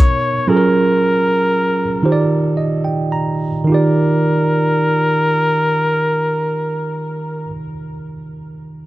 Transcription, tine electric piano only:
Already playing: B2 B3 D#4 A#4 C#5
0.47 F#3 C#4 F4 G#4 A4
0.57 A#4
2.03 D#3 D#4 F4 G4 C5
2.12 D5
2.57 D#5
2.84 G5
3.12 A#5
3.64 D#3 D#4
3.69 F4 G4
3.74 D5

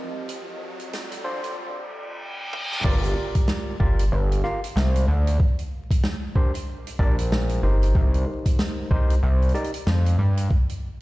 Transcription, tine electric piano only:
1.24 D4 F4 A4 C5
2.84 F4 G4 A#4 D5
3.80 F4 G4 A#4 D5
4.44 F4 G4 A#4 F5
6.35 D4 G4 A#4 C5
6.99 D4 G4 A#4 D5
7.63 D#4 G4 A#4 C5
8.91 D#4 G4 A#4 C5
9.54 D#4 G4 A#4 D5

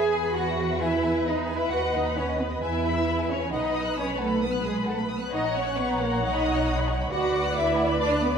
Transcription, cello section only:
Already playing: G#4
0.36 F#4
0.81 E4
1.26 D#4
1.57 E4
1.71 F#4
1.95 D#4
2.17 C#4
2.40 B3
2.63 E4
3.31 C#4
3.53 D#4
3.98 C#4
4.21 A3
4.43 B3
4.66 G#3
4.88 A3
5.19 B3
5.33 D#4
5.55 C#4
5.78 B3
6.00 A#3
6.24 D#4
7.12 F#4
7.56 E4
8.01 D4
8.23 B3

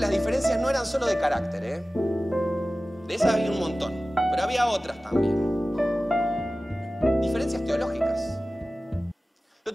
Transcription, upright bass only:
Already playing: C2
1.35 F2
3.23 D2
5.12 G1
6.38 D2
6.70 G2
7.01 C2
8.28 G2
8.61 C3
8.92 F2

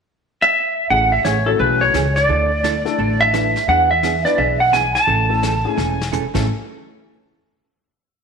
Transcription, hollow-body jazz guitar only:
0.90 C#3 E3 A3 C#4 G#4
1.25 C#3 E3 A3 C#4 G#4
1.60 C#3 E3 A3 C#4 G#4
1.94 C#3 E3 A3 C#4 G#4
2.29 D3 A3 D4 E4 A4
2.64 D3 A3 D4 E4 A4
2.99 D3 A3 D4 E4 A4
3.34 D3 A3 D4 E4 A4
3.69 E3 B3 D4 G#4
4.03 E3 B3 D4 G#4
4.38 E3 B3 D4 G#4
4.73 E3 B3 D4 G#4
5.07 C#3 E3 A3 C#4 A4
5.42 C#3 E3 A3 C#4 A4
5.76 C#3 E3 A3 C#4 A4
6.12 C#3 E3 A3 C#4 A4
6.34 A2 C#3 E3 A3 C#4 A4

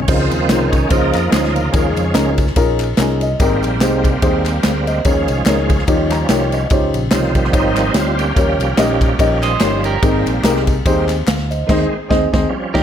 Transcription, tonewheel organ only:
0.02 C#4
0.08 D#3 F3 C4
0.69 C#4
0.89 F3 A#3 D#4
1.30 G#3
1.53 C#3 F3 A#3
1.71 F3 G#3 C#4
3.40 G3 A#3 C4
5.06 F3 G#3 C#4
5.89 F3 G3 C#4
7.12 D#3 F3 C4
7.35 D#3 F3 G3 C4
7.53 G3 C4 D#4
7.96 F4
8.18 A#3 C#4 G4
8.35 F3 G3 C#4
10.02 G3 A#3 C4
10.85 G3 A#3 C4
11.67 D#3 G#3 C4
12.49 F3 G3 C#4

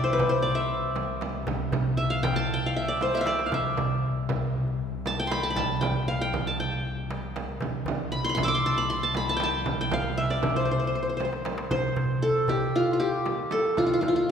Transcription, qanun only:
Already playing: D5 E5 G5
0.04 C5
0.13 B4
0.29 C5
0.42 D5
0.55 E5
1.97 E5
2.10 F5
2.23 G5
2.36 A5
2.54 G5
2.66 F5
2.76 E5
2.88 D5
3.02 C5
3.15 E5 F5
3.21 E5
3.27 D5
3.46 F5
3.54 E5
5.07 A5
5.20 G5
5.27 C6
5.31 B5
5.43 A5
5.50 B5
5.56 A5
5.81 G5
6.08 F5
6.21 G5
6.47 A5
6.60 G5
8.12 B5
8.24 C6
8.29 B5
8.35 C6
8.43 D6 E6
8.48 D6
8.55 C6
8.66 A5
8.78 B5
8.90 C6
9.03 A5
9.17 B5
9.29 A5
9.37 G5
9.43 A5
9.81 G5
9.93 F5
10.18 E5
10.30 D5
10.56 C5
10.65 C5
10.71 C5
10.80 C5
10.87 C5
10.95 C5
11.03 C5
11.10 C5
11.17 C5
11.25 C5
11.71 C5
12.22 A4
12.49 G4
12.76 F4
12.93 F4
13.00 G4
13.52 A4
13.78 F4
13.86 F4
13.94 F4
14.01 F4
14.08 F4
14.16 F4

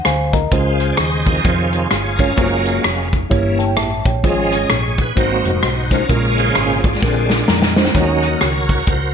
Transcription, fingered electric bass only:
0.06 D2
0.52 C#2
0.99 D#2
1.45 F2
1.92 G1
2.38 F#1
2.85 F1
3.31 G1
3.77 A1
4.06 A#1
4.24 G#1
4.71 A#1
5.17 G#1
5.45 F1
5.64 B1
6.09 A#1
6.56 G#1
7.03 A#1
7.49 F2
7.95 D#2
8.42 C#2
8.88 C#2

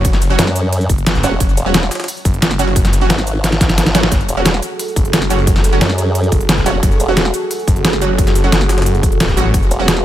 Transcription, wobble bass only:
0.39 F#2
1.23 E1
1.57 E1
3.10 G#1
4.29 E1
5.81 F#2
6.66 E1
7.00 E1
9.71 E1

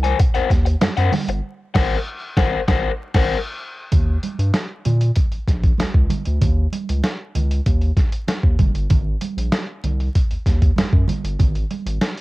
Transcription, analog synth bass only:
Already playing: C2
0.36 D#2
0.50 D#2
0.82 F#2
0.98 F#2
1.28 G1
1.75 G#1
2.37 G#1
2.68 G#1
3.14 G#1
3.92 D#2
4.39 G2
4.86 A#2
5.32 A#1
5.48 A#1
5.80 C#2
5.95 C#2
6.27 D2
6.41 D#2
6.89 C#2
7.36 C#2
7.66 D#2
8.44 D#2
8.59 F#1
8.74 G1
8.91 G#1
9.37 A#1
9.84 C2
10.31 D#2
10.46 D#2
10.78 F#2
10.93 F#2
11.24 G1
11.40 G#1
11.86 G#1

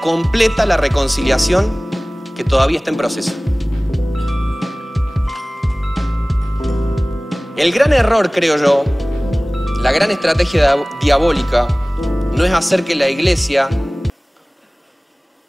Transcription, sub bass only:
0.24 F1
0.57 G1
0.91 F#1
1.24 G1
1.58 F1
3.60 G#1
3.94 A1
5.16 E1
5.63 G1
5.96 A1
6.30 G#1
6.64 A1
6.98 G1
8.99 F#1
9.33 G1
10.55 E1
11.03 F1
11.35 G1
11.69 F#1
12.03 G1
12.37 F1

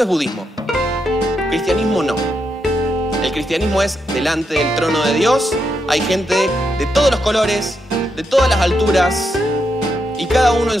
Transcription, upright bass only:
0.73 F1
1.69 C2
2.64 F1
3.60 D2
4.56 A#1
5.52 F1
6.47 C2
7.43 G1
8.39 D2
9.34 A1
10.30 D2

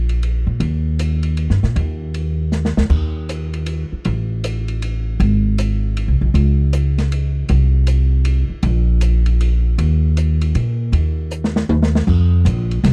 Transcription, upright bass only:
Already playing: A#1
0.47 A#2
0.60 D#2
1.50 G2
1.63 A#2
1.76 D#2
2.77 D2
2.90 D#2
3.92 muted upright bass stroke
4.05 A1
5.20 G#1
6.08 C2
6.21 A#1
6.34 C#2
7.50 C2
8.50 muted upright bass stroke
8.63 A#1
9.78 D#2
10.55 A#2
10.92 D#2
11.69 D#2
12.07 F2
12.45 A#1
12.84 C2

